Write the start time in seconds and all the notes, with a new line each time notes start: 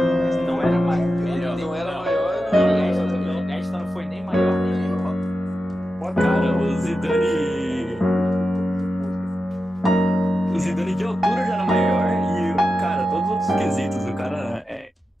Already playing: A1 F3 C4 F4 C5 D#5
0.63 A#1 F3 C#4 F4
2.06 C#5
2.52 F#2 A#3 C#4 F#4 D#5
4.33 F#2 A#3 C#4 F#4 C#5
6.16 F2 G#3 C#4 G#4 B4
7.09 A#4
8.01 F#2 A#3 C#4 F#4
9.84 F#2 A#3 C#4 D#4 A#5
11.23 G#5
11.68 F#2 A#3 C#4 D#4 A#5
12.58 G#5
13.48 G2 A#3 C#4 D#4 G5